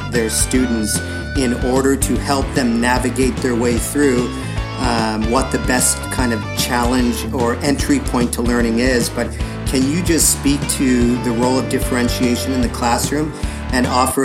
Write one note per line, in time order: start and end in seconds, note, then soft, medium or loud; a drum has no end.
0.00 0.13 G1 medium
0.00 0.12 G2 medium
0.00 0.12 D3 medium
0.00 0.53 B3 medium
0.00 0.53 D4 medium
0.00 0.53 F4 medium
0.00 0.53 A4 medium
0.00 0.06 F5 medium
0.00 open hi-hat medium
0.13 0.39 D2 medium
0.13 0.40 D3 medium
0.13 0.40 A3 medium
0.13 0.40 D4 medium
0.13 0.32 D5 medium
0.13 0.32 G5 medium
0.13 snare loud
0.13 open hi-hat medium
0.29 snare soft
0.33 0.39 D5 medium
0.33 0.39 F#5 medium
0.40 0.54 G1 loud
0.40 0.54 G2 medium
0.40 0.54 D3 medium
0.40 0.55 G3 medium
0.40 0.54 D5 medium
0.40 0.54 G5 medium
0.40 kick loud
0.40 open hi-hat medium
0.54 0.79 D1 loud
0.54 0.79 D2 medium
0.54 0.79 A2 loud
0.54 0.80 D3 medium
0.54 0.68 C#4 medium
0.54 0.68 F4 medium
0.54 0.68 G4 medium
0.54 0.68 A#4 medium
0.54 1.72 D5 medium
0.54 1.71 F#5 medium
0.54 kick loud
0.54 open hi-hat medium
0.67 2.00 C4 medium
0.67 2.00 E4 medium
0.67 2.00 F#4 medium
0.67 2.00 A4 medium
0.80 0.94 D1 medium
0.80 0.92 D2 medium
0.80 0.92 A2 medium
0.80 open hi-hat soft
0.94 1.19 F1 medium
0.94 1.20 F2 medium
0.94 1.20 C3 medium
0.94 1.20 F3 loud
0.94 snare loud
0.94 open hi-hat medium
1.21 1.34 D1 medium
1.21 1.32 D2 medium
1.21 1.32 A2 medium
1.21 open hi-hat medium
1.35 1.60 D1 medium
1.35 1.60 D2 medium
1.35 1.61 A2 loud
1.35 1.61 D3 loud
1.35 kick loud
1.35 open hi-hat medium
1.61 1.75 C2 medium
1.61 1.75 C3 medium
1.61 1.75 G3 medium
1.61 1.75 C4 medium
1.61 kick medium
1.61 open hi-hat soft
1.76 2.00 D1 medium
1.76 1.96 D2 medium
1.76 1.97 A2 medium
1.76 snare loud
1.76 open hi-hat medium
2.01 2.39 G1 medium
2.01 2.41 G2 medium
2.01 2.41 D3 medium
2.01 2.41 G3 medium
2.01 2.42 D4 medium
2.01 2.42 G4 medium
2.01 2.42 D5 medium
2.01 kick loud
2.01 open hi-hat medium
2.16 kick loud
2.16 open hi-hat medium
2.41 2.55 D1 medium
2.41 2.55 D2 medium
2.41 2.55 A2 loud
2.41 2.55 D3 loud
2.41 3.75 C4 medium
2.41 3.76 E4 medium
2.41 3.75 F#4 medium
2.41 3.75 A4 medium
2.41 kick medium
2.41 open hi-hat soft
2.55 2.80 G#1 medium
2.55 2.81 G#2 loud
2.55 2.81 D#3 medium
2.55 2.81 G#3 loud
2.55 snare loud
2.55 open hi-hat medium
2.81 2.95 D1 medium
2.81 2.93 D2 medium
2.81 2.93 A2 medium
2.81 open hi-hat medium
2.95 3.21 A1 medium
2.95 3.21 A2 medium
2.95 3.21 E3 loud
2.95 3.22 A3 medium
2.95 kick loud
2.95 open hi-hat medium
3.22 3.35 D1 medium
3.22 3.36 D2 medium
3.22 3.35 A2 medium
3.22 3.36 D3 medium
3.22 kick loud
3.22 open hi-hat medium
3.36 3.61 A1 medium
3.36 3.61 A2 medium
3.36 3.62 E3 medium
3.36 3.62 A3 medium
3.36 snare loud
3.36 open hi-hat medium
3.62 3.76 F1 medium
3.62 3.75 F2 medium
3.62 3.76 C3 medium
3.62 3.76 F3 medium
3.62 snare medium
3.71 snare medium
3.76 4.01 A1 medium
3.76 4.01 A2 medium
3.76 4.02 E3 medium
3.76 4.02 A3 loud
3.76 3.91 D4 medium
3.76 3.90 F4 medium
3.76 3.90 G#4 medium
3.76 3.90 C5 medium
3.76 3.85 C#5 medium
3.76 3.84 E5 loud
3.76 kick loud
3.76 open hi-hat medium
3.76 splash medium
3.89 5.21 C#4 medium
3.89 5.22 E4 medium
3.89 5.22 G4 medium
3.89 5.22 B4 medium
4.03 4.16 A1 medium
4.03 4.14 A2 medium
4.03 4.14 E3 medium
4.03 4.40 A4 medium
4.03 4.42 C#5 medium
4.03 open hi-hat medium
4.16 4.41 C2 medium
4.16 4.42 C3 medium
4.16 4.42 G3 loud
4.16 4.42 C4 loud
4.16 snare loud
4.16 open hi-hat medium
4.42 4.56 A1 medium
4.42 4.54 A2 medium
4.42 4.54 E3 medium
4.42 4.56 G#4 medium
4.42 4.57 C5 medium
4.42 open hi-hat soft
4.56 4.82 A1 medium
4.56 4.82 A2 medium
4.56 4.82 E3 medium
4.56 4.82 A3 medium
4.56 4.94 A4 medium
4.56 4.95 C#5 medium
4.56 kick loud
4.56 open hi-hat medium
4.83 4.97 G1 medium
4.83 4.97 G2 medium
4.83 4.97 D3 loud
4.83 4.97 G3 medium
4.83 kick loud
4.83 open hi-hat soft
4.97 5.22 A1 medium
4.97 5.18 A2 soft
4.97 5.18 E3 medium
4.97 snare loud
4.97 open hi-hat medium
5.22 5.61 D2 medium
5.22 5.63 D3 medium
5.22 5.63 A3 medium
5.22 5.64 A3 medium
5.22 5.63 D4 medium
5.22 5.36 A4 medium
5.22 5.63 A4 medium
5.22 5.36 D5 medium
5.22 5.63 D5 medium
5.22 kick loud
5.22 open hi-hat medium
5.38 6.00 B4 medium
5.38 6.01 F5 loud
5.38 kick loud
5.38 open hi-hat medium
5.64 5.77 G1 medium
5.64 5.77 G2 medium
5.64 5.77 D3 medium
5.64 5.77 G3 medium
5.64 6.98 B3 medium
5.64 6.98 F4 medium
5.64 6.97 A4 medium
5.64 kick medium
5.64 open hi-hat medium
5.78 6.02 C#2 loud
5.78 6.03 C#3 medium
5.78 6.03 G#3 medium
5.78 6.03 C#4 medium
5.78 snare loud
5.78 open hi-hat medium
6.02 6.17 G1 medium
6.02 6.15 G2 medium
6.02 6.15 D3 medium
6.02 6.40 B4 medium
6.02 6.40 F5 loud
6.02 open hi-hat medium
6.17 6.43 G1 medium
6.17 6.38 G2 medium
6.17 6.39 D3 medium
6.17 kick medium
6.17 open hi-hat medium
6.44 6.57 G1 medium
6.44 6.55 G2 medium
6.44 6.55 D3 medium
6.44 6.57 A4 medium
6.44 6.56 D5 medium
6.44 open hi-hat medium
6.57 6.82 D2 medium
6.57 6.83 D3 medium
6.57 6.83 A3 medium
6.57 6.83 D4 medium
6.57 6.82 G4 medium
6.57 6.83 D5 medium
6.57 snare loud
6.57 open hi-hat medium
6.73 snare soft
6.83 6.98 G1 medium
6.83 6.97 G2 medium
6.83 6.97 D3 medium
6.83 6.98 G3 medium
6.83 7.22 A4 medium
6.83 7.21 C5 medium
6.83 kick loud
6.83 open hi-hat medium
6.98 7.23 D1 loud
6.98 7.23 D2 medium
6.98 7.24 A2 loud
6.98 7.24 D3 loud
6.98 8.44 C4 medium
6.98 8.44 E4 medium
6.98 8.44 F#4 medium
6.98 8.44 A4 medium
6.98 kick loud
6.98 open hi-hat medium
7.25 7.38 D1 medium
7.25 7.36 D2 medium
7.25 7.36 A2 medium
7.25 open hi-hat medium
7.38 7.63 F1 loud
7.38 7.64 F2 medium
7.38 7.64 C3 loud
7.38 7.64 F3 medium
7.38 snare loud
7.38 open hi-hat medium
7.65 7.78 D1 medium
7.65 7.76 D2 medium
7.65 7.76 A2 medium
7.65 open hi-hat medium
7.79 8.04 D1 medium
7.79 8.04 D2 medium
7.79 8.04 A2 loud
7.79 8.05 D3 loud
7.79 kick loud
7.79 open hi-hat medium
8.05 8.18 C2 medium
8.05 8.18 C3 medium
8.05 8.19 G3 medium
8.05 8.19 C4 medium
8.05 kick loud
8.05 open hi-hat soft
8.19 8.44 D1 medium
8.19 8.40 D2 medium
8.19 8.40 A2 medium
8.19 snare loud
8.19 open hi-hat medium
8.34 snare soft
8.45 8.83 G1 loud
8.45 8.84 G2 medium
8.45 8.84 D3 medium
8.45 8.85 G3 medium
8.45 8.85 D4 medium
8.45 8.85 G4 medium
8.45 8.85 D5 medium
8.45 kick loud
8.45 open hi-hat medium
8.60 kick medium
8.60 open hi-hat medium
8.85 8.99 D1 medium
8.85 8.98 D2 medium
8.85 8.98 A2 medium
8.85 8.99 D3 loud
8.85 9.96 C4 medium
8.85 10.02 E4 medium
8.85 10.19 F#4 medium
8.85 10.11 A4 medium
8.85 kick loud
8.85 open hi-hat soft
8.98 9.24 G#1 medium
8.98 9.24 G#2 medium
8.98 9.24 D#3 medium
8.98 9.24 G#3 medium
8.98 snare loud
8.98 open hi-hat medium
9.25 9.39 D1 medium
9.25 9.36 D2 medium
9.25 9.37 A2 medium
9.25 open hi-hat medium
9.39 9.64 A1 medium
9.39 9.65 A2 medium
9.39 9.65 E3 loud
9.39 9.65 A3 medium
9.39 kick loud
9.39 open hi-hat medium
9.65 9.79 D1 medium
9.65 9.79 D2 medium
9.65 9.79 A2 medium
9.65 9.80 D3 medium
9.65 kick loud
9.65 open hi-hat medium
9.80 10.05 A1 medium
9.80 10.05 A2 medium
9.80 10.05 E3 medium
9.80 10.06 A3 medium
9.80 snare loud
9.80 open hi-hat medium
9.89 10.11 G3 medium
9.89 10.12 A3 medium
9.95 10.14 B3 medium
9.95 10.15 C4 medium
10.00 10.16 D4 medium
10.00 10.18 E4 medium
10.06 10.20 F1 loud
10.06 10.20 F2 medium
10.06 10.20 C3 medium
10.06 10.20 F3 medium
10.06 10.20 F4 medium
10.06 10.21 G4 medium
10.06 kick loud
10.06 open hi-hat medium
10.12 10.18 A4 medium
10.12 10.24 B4 medium
10.18 10.85 D2 medium
10.18 10.60 D2 medium
10.18 10.85 A2 loud
10.18 11.80 C4 medium
10.18 11.79 E4 medium
10.18 11.80 F#4 medium
10.18 11.79 A4 medium
10.18 10.25 C5 medium
10.18 kick loud
10.18 crash loud
10.22 10.85 D3 medium
10.47 kick medium
10.47 snare soft
10.61 11.00 C2 loud
10.61 11.14 C5 loud
10.61 snare medium
10.61 open hi-hat medium
10.86 11.81 D2 medium
10.86 11.81 A2 medium
10.86 11.80 D3 medium
11.02 11.40 B1 medium
11.02 kick loud
11.02 open hi-hat medium
11.17 11.28 A4 loud
11.30 11.42 D4 medium
11.42 11.81 A1 medium
11.42 12.60 D4 loud
11.42 snare loud
11.42 open hi-hat medium
11.82 12.21 G1 medium
11.82 12.46 G2 medium
11.82 12.47 D3 medium
11.82 12.46 G3 medium
11.82 13.41 B3 medium
11.82 13.41 D4 medium
11.82 13.41 F4 medium
11.82 13.41 A4 medium
11.82 kick loud
11.82 open hi-hat medium
12.08 kick medium
12.08 snare soft
12.22 12.61 F1 loud
12.22 snare loud
12.22 open hi-hat medium
12.47 13.42 G2 medium
12.47 13.42 D3 medium
12.47 13.41 G3 medium
12.63 13.01 D1 medium
12.63 kick loud
12.63 open hi-hat medium
13.03 13.27 B1 medium
13.03 snare loud
13.03 open hi-hat medium
13.30 muted picked electric bass stroke soft
13.37 snare soft
13.42 13.82 D1 medium
13.42 14.11 D2 medium
13.42 14.08 A2 loud
13.42 14.09 D3 loud
13.42 14.12 C4 medium
13.42 14.12 E4 medium
13.42 14.12 F#4 medium
13.42 14.12 A4 medium
13.42 kick loud
13.42 open hi-hat medium
13.69 kick medium
13.84 14.12 E1 loud
13.84 14.12 C5 loud
13.84 snare loud
13.84 open hi-hat medium